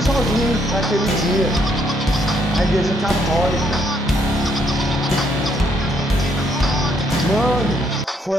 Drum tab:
HH |o-o-o-o-|o-o-o-o-|
SD |--o---o-|--o---o-|
BD |o--ooo--|o--ooo--|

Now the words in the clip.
sozinho naquele dia a igreja católica. Mano, foi